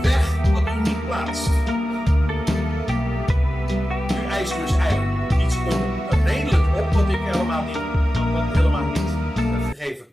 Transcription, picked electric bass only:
0, 0, Header, 1, 2, 480
1, 0, Start_track
1, 0, Tempo, 810263
1, 26, Time_signature, 4, 2, 24, 8
1, 5762, End_track
2, 0, Start_track
2, 0, Title_t, "Picked electric bass"
2, 0, Program_c, 0, 34
2, 25, Note_on_c, 0, 39, 103
2, 987, Note_off_c, 0, 39, 0
2, 987, Note_on_c, 0, 34, 82
2, 1179, Note_off_c, 0, 34, 0
2, 1225, Note_on_c, 0, 38, 88
2, 1417, Note_off_c, 0, 38, 0
2, 1468, Note_on_c, 0, 39, 91
2, 1659, Note_off_c, 0, 39, 0
2, 1707, Note_on_c, 0, 35, 92
2, 1899, Note_off_c, 0, 35, 0
2, 1946, Note_on_c, 0, 36, 108
2, 2882, Note_off_c, 0, 36, 0
2, 2903, Note_on_c, 0, 31, 95
2, 3096, Note_off_c, 0, 31, 0
2, 3143, Note_on_c, 0, 35, 89
2, 3528, Note_off_c, 0, 35, 0
2, 3626, Note_on_c, 0, 38, 95
2, 3818, Note_off_c, 0, 38, 0
2, 3863, Note_on_c, 0, 39, 103
2, 4801, Note_off_c, 0, 39, 0
2, 4825, Note_on_c, 0, 34, 90
2, 5018, Note_off_c, 0, 34, 0
2, 5062, Note_on_c, 0, 38, 99
2, 5256, Note_off_c, 0, 38, 0
2, 5307, Note_on_c, 0, 39, 103
2, 5499, Note_off_c, 0, 39, 0
2, 5546, Note_on_c, 0, 35, 93
2, 5738, Note_off_c, 0, 35, 0
2, 5762, End_track
0, 0, End_of_file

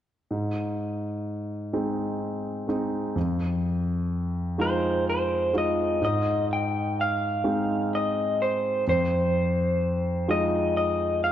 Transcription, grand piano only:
0, 0, Header, 1, 2, 480
1, 0, Start_track
1, 0, Key_signature, -4, "major"
1, 0, Tempo, 949367
1, 152, Time_signature, 6, 3, 24, 8
1, 5718, End_track
2, 0, Start_track
2, 0, Title_t, "Grand piano"
2, 0, Program_c, 0, 0
2, 155, Note_on_c, 0, 44, 35
2, 248, Control_c, 0, 64, 127
2, 875, Note_on_c, 0, 56, 32
2, 877, Note_on_c, 0, 60, 29
2, 877, Note_on_c, 0, 63, 33
2, 1342, Note_off_c, 0, 56, 0
2, 1342, Note_off_c, 0, 60, 0
2, 1343, Note_off_c, 0, 63, 0
2, 1354, Note_on_c, 0, 56, 30
2, 1359, Note_on_c, 0, 60, 30
2, 1360, Note_on_c, 0, 63, 38
2, 1577, Note_off_c, 0, 44, 0
2, 1587, Note_off_c, 0, 56, 0
2, 1590, Note_off_c, 0, 60, 0
2, 1590, Note_off_c, 0, 63, 0
2, 1596, Note_on_c, 0, 41, 43
2, 1603, Control_c, 0, 64, 0
2, 1706, Control_c, 0, 64, 127
2, 2316, Note_on_c, 0, 56, 34
2, 2319, Note_on_c, 0, 63, 33
2, 2320, Note_on_c, 0, 65, 36
2, 2783, Note_off_c, 0, 56, 0
2, 2784, Note_off_c, 0, 63, 0
2, 2785, Note_off_c, 0, 65, 0
2, 2798, Note_on_c, 0, 56, 30
2, 2800, Note_on_c, 0, 63, 29
2, 2803, Note_on_c, 0, 65, 37
2, 3017, Note_off_c, 0, 41, 0
2, 3031, Note_off_c, 0, 56, 0
2, 3032, Note_off_c, 0, 63, 0
2, 3034, Note_off_c, 0, 65, 0
2, 3041, Note_on_c, 0, 44, 45
2, 3044, Control_c, 0, 64, 0
2, 3130, Control_c, 0, 64, 127
2, 3761, Note_on_c, 0, 56, 36
2, 3763, Note_on_c, 0, 60, 34
2, 3765, Note_on_c, 0, 63, 38
2, 4460, Note_off_c, 0, 56, 0
2, 4461, Note_off_c, 0, 44, 0
2, 4461, Note_off_c, 0, 60, 0
2, 4462, Note_off_c, 0, 63, 0
2, 4486, Control_c, 0, 64, 0
2, 4486, Note_on_c, 0, 41, 50
2, 4562, Control_c, 0, 64, 127
2, 5198, Note_on_c, 0, 56, 37
2, 5200, Note_on_c, 0, 63, 37
2, 5201, Note_on_c, 0, 65, 39
2, 5718, Note_off_c, 0, 41, 0
2, 5718, Note_off_c, 0, 56, 0
2, 5718, Note_off_c, 0, 63, 0
2, 5718, Note_off_c, 0, 65, 0
2, 5718, End_track
0, 0, End_of_file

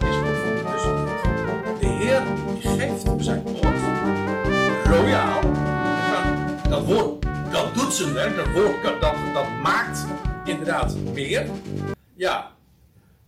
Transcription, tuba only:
0, 0, Header, 1, 2, 480
1, 0, Start_track
1, 0, Tempo, 400802
1, 19, Time_signature, 9, 3, 24, 8
1, 14296, End_track
2, 0, Start_track
2, 0, Title_t, "Tuba"
2, 0, Program_c, 0, 58
2, 0, Note_on_c, 0, 38, 95
2, 499, Note_on_c, 0, 33, 83
2, 517, Note_off_c, 0, 38, 0
2, 772, Note_off_c, 0, 33, 0
2, 1002, Note_on_c, 0, 38, 96
2, 1272, Note_off_c, 0, 38, 0
2, 1483, Note_on_c, 0, 33, 91
2, 1864, Note_off_c, 0, 33, 0
2, 2176, Note_on_c, 0, 31, 92
2, 2675, Note_on_c, 0, 38, 81
2, 2693, Note_off_c, 0, 31, 0
2, 2944, Note_off_c, 0, 38, 0
2, 3157, Note_on_c, 0, 31, 100
2, 3428, Note_off_c, 0, 31, 0
2, 3641, Note_on_c, 0, 38, 97
2, 4023, Note_off_c, 0, 38, 0
2, 4337, Note_on_c, 0, 36, 93
2, 4833, Note_on_c, 0, 43, 82
2, 4851, Note_off_c, 0, 36, 0
2, 5102, Note_off_c, 0, 43, 0
2, 5322, Note_on_c, 0, 36, 91
2, 5591, Note_off_c, 0, 36, 0
2, 5809, Note_on_c, 0, 43, 99
2, 6187, Note_off_c, 0, 43, 0
2, 6487, Note_on_c, 0, 38, 100
2, 6973, Note_on_c, 0, 33, 90
2, 6991, Note_off_c, 0, 38, 0
2, 7247, Note_off_c, 0, 33, 0
2, 7463, Note_on_c, 0, 38, 90
2, 7737, Note_off_c, 0, 38, 0
2, 7966, Note_on_c, 0, 33, 100
2, 8345, Note_off_c, 0, 33, 0
2, 8640, Note_on_c, 0, 38, 90
2, 8915, Note_off_c, 0, 38, 0
2, 9131, Note_on_c, 0, 33, 84
2, 9406, Note_off_c, 0, 33, 0
2, 9628, Note_on_c, 0, 38, 75
2, 9901, Note_off_c, 0, 38, 0
2, 10115, Note_on_c, 0, 33, 89
2, 10255, Note_off_c, 0, 33, 0
2, 10810, Note_on_c, 0, 38, 78
2, 11083, Note_off_c, 0, 38, 0
2, 11287, Note_on_c, 0, 33, 77
2, 11563, Note_off_c, 0, 33, 0
2, 11788, Note_on_c, 0, 38, 77
2, 12062, Note_off_c, 0, 38, 0
2, 12276, Note_on_c, 0, 33, 73
2, 12416, Note_off_c, 0, 33, 0
2, 12963, Note_on_c, 0, 31, 103
2, 13238, Note_off_c, 0, 31, 0
2, 13456, Note_on_c, 0, 38, 79
2, 13730, Note_off_c, 0, 38, 0
2, 13956, Note_on_c, 0, 31, 93
2, 14227, Note_off_c, 0, 31, 0
2, 14296, End_track
0, 0, End_of_file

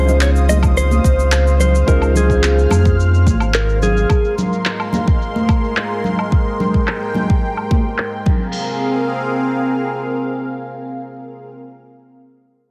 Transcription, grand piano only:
0, 0, Header, 1, 2, 480
1, 0, Start_track
1, 0, Key_signature, -4, "major"
1, 0, Tempo, 555556
1, 1619, Time_signature, 4, 2, 24, 8
1, 10975, End_track
2, 0, Start_track
2, 0, Title_t, "Grand piano"
2, 0, Program_c, 0, 0
2, 0, Control_c, 0, 64, 127
2, 0, Note_on_c, 0, 56, 83
2, 0, Note_on_c, 0, 61, 78
2, 0, Note_on_c, 0, 63, 79
2, 0, Note_on_c, 0, 65, 77
2, 0, Note_on_c, 0, 72, 94
2, 46, Note_off_c, 0, 56, 0
2, 46, Note_on_c, 0, 56, 67
2, 53, Note_off_c, 0, 61, 0
2, 53, Note_on_c, 0, 61, 59
2, 63, Note_off_c, 0, 63, 0
2, 63, Note_on_c, 0, 63, 65
2, 68, Note_off_c, 0, 65, 0
2, 68, Note_on_c, 0, 65, 60
2, 75, Note_off_c, 0, 72, 0
2, 75, Note_on_c, 0, 72, 76
2, 1583, Note_off_c, 0, 56, 0
2, 1586, Note_off_c, 0, 61, 0
2, 1591, Note_off_c, 0, 63, 0
2, 1594, Note_off_c, 0, 65, 0
2, 1597, Note_off_c, 0, 72, 0
2, 1610, Note_on_c, 0, 56, 79
2, 1614, Note_on_c, 0, 61, 78
2, 1617, Note_on_c, 0, 63, 74
2, 1623, Note_on_c, 0, 65, 78
2, 1626, Note_on_c, 0, 72, 94
2, 1949, Note_off_c, 0, 56, 0
2, 1951, Note_off_c, 0, 61, 0
2, 1952, Note_off_c, 0, 63, 0
2, 1955, Note_off_c, 0, 65, 0
2, 1957, Note_off_c, 0, 72, 0
2, 1966, Note_on_c, 0, 56, 65
2, 1975, Note_on_c, 0, 61, 62
2, 1981, Note_on_c, 0, 63, 63
2, 1989, Note_on_c, 0, 65, 61
2, 1997, Note_on_c, 0, 72, 73
2, 3503, Note_off_c, 0, 56, 0
2, 3507, Note_off_c, 0, 61, 0
2, 3510, Note_off_c, 0, 63, 0
2, 3514, Note_off_c, 0, 65, 0
2, 3518, Note_off_c, 0, 72, 0
2, 3552, Control_c, 0, 64, 0
2, 10975, End_track
0, 0, End_of_file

